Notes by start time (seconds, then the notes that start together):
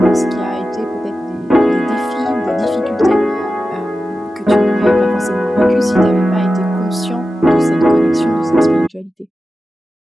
0.00 B3 D#4 E4 F#4
0.05 G#4
1.50 B3 C#4 D#4 E4
1.55 G#4
2.25 D#5 F#5
2.47 C#5 E5
2.63 B4 D#5
2.83 C#5
2.99 A3 C#4 E4 F#4
3.04 G4
3.11 G#4
4.47 G#3 B3 D#4 F#4
4.52 G#4
4.82 G#3 B3 D#4 F#4
4.86 B4
5.56 G#3 B3 D#4 F#4
5.61 B4
5.95 F#3 B3 D#4 E4
6.00 G#4
7.42 E3 B3 C#4 D#4
7.47 G#4
7.81 E3 B3 C#4 D#4
7.86 G#4
8.53 E3 B3 C#4 D#4
8.58 G#4